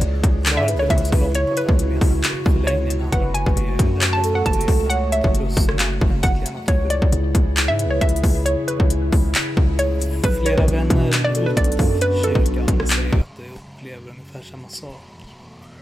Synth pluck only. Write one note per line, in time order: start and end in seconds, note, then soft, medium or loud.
0.00 0.54 D5 medium
0.57 0.76 E5 medium
0.79 0.88 C#5 medium
0.90 1.09 E5 medium
1.35 1.53 C#5 medium
1.57 2.64 B4 medium
2.67 2.86 C#5 medium
3.12 3.31 F#5 medium
3.34 4.09 G#5 medium
4.13 4.31 A5 medium
4.35 4.44 F#5 medium
4.46 4.64 A5 medium
4.90 5.08 F#5 medium
5.12 6.20 E5 medium
6.23 6.42 F#5 medium
6.68 6.86 C#5 medium
6.90 7.65 D5 medium
7.68 7.87 E5 medium
7.91 7.99 C#5 medium
8.01 8.20 E5 medium
8.46 8.64 C#5 medium
8.68 9.75 B4 medium
9.79 9.97 C#5 medium
10.25 10.43 B4 medium
10.46 11.20 C#5 medium
11.24 11.43 D5 medium
11.46 11.55 B4 medium
11.57 11.75 D5 medium
12.02 12.20 B4 medium
12.24 13.22 A4 medium